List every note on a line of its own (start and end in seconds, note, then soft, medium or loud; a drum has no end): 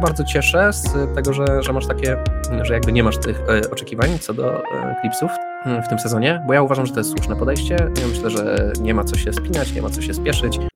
0.00 0.48 C#2 loud
0.00 0.81 C#3 medium
0.00 0.82 G#3 medium
0.00 0.82 D#4 medium
0.00 0.83 F#4 medium
0.00 0.83 A#4 medium
0.00 0.47 F#5 loud
0.06 cross-stick loud
0.06 closed hi-hat medium
0.46 0.84 D#2 loud
0.46 closed hi-hat medium
0.84 1.27 C#2 loud
0.84 2.78 C#3 medium
0.84 2.79 C#4 medium
0.84 2.79 F4 medium
0.84 2.80 F#4 medium
0.84 2.80 G#4 medium
0.84 kick loud
0.84 closed hi-hat medium
0.88 2.80 A#4 medium
1.25 1.46 C#3 medium
1.25 1.37 G#4 medium
1.25 closed hi-hat medium
1.47 2.23 C#2 medium
1.47 2.01 G#4 loud
1.47 kick medium
1.64 cross-stick loud
1.64 closed hi-hat medium
2.05 2.68 D#5 loud
2.05 closed hi-hat medium
2.26 2.81 C#2 loud
2.26 kick medium
2.44 closed hi-hat medium
2.67 3.05 C#5 medium
2.82 3.59 C#2 loud
2.82 4.01 C#3 soft
2.82 4.01 C#4 soft
2.82 4.02 F4 soft
2.82 4.02 F#4 soft
2.82 4.02 G#4 soft
2.82 4.02 A#4 medium
2.82 kick medium
2.82 closed hi-hat medium
3.06 3.22 C#5 medium
3.23 3.80 C5 medium
3.23 cross-stick loud
3.23 closed hi-hat medium
3.63 closed hi-hat medium
4.02 kick loud
4.02 snare medium
4.43 4.66 D#5 medium
4.64 4.84 A#5 loud
4.82 5.24 F#5 medium
5.23 6.79 F5 medium
6.80 7.03 C#4 medium
7.01 7.79 D#4 medium
7.15 7.76 C#2 loud
7.15 10.28 C#3 medium
7.15 10.29 C#4 medium
7.15 10.29 D#4 medium
7.15 10.30 F4 medium
7.15 10.30 C5 medium
7.15 kick loud
7.15 closed hi-hat medium
7.56 closed hi-hat medium
7.78 8.16 C#2 loud
7.78 8.39 F4 loud
7.78 kick loud
7.96 snare loud
7.96 closed hi-hat medium
8.37 8.58 D#4 loud
8.37 closed hi-hat medium
8.57 9.13 C#2 loud
8.57 9.39 F4 loud
8.57 kick loud
8.75 closed hi-hat medium
9.14 10.29 C#2 loud
9.14 kick medium
9.14 closed hi-hat medium
9.37 9.55 D#4 loud
9.37 cross-stick loud
9.54 9.97 C#4 loud
9.54 snare loud
9.54 closed hi-hat medium
9.94 10.16 D#4 loud
9.94 closed hi-hat medium
10.17 10.46 F4 loud
10.31 10.69 C#2 loud
10.31 10.69 C#3 medium
10.31 10.69 C#4 medium
10.31 10.69 F4 medium
10.31 10.69 G#4 medium
10.31 kick loud
10.31 closed hi-hat medium
10.35 10.41 B4 medium
10.42 10.69 C5 medium
10.48 10.59 E4 medium
10.57 10.69 F4 loud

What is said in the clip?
bardzo cieszę z tego, że, że masz takie, że jakby nie masz tych e, oczekiwań co do klipsów mm, w tym sezonie, bo ja uważam, że to jest słuszne podejście. Ja myślę, że nie ma co się spinać, nie ma co się spieszyć.